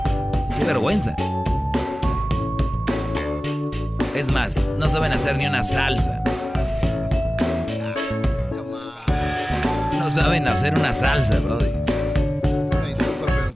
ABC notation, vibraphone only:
X:1
M:4/4
L:1/16
Q:1/4=106
K:D
V:1 name="Vibraphone"
g6- g3/2 ^g/2 a6 c'2- | c'12- c'2 z2 | z2 g4 f8 e2- | e2 e3- e/2 c/2 d2 c6 z2 |
f4 a2 g2 f6 e2 | d4 d2 c8 z2 |]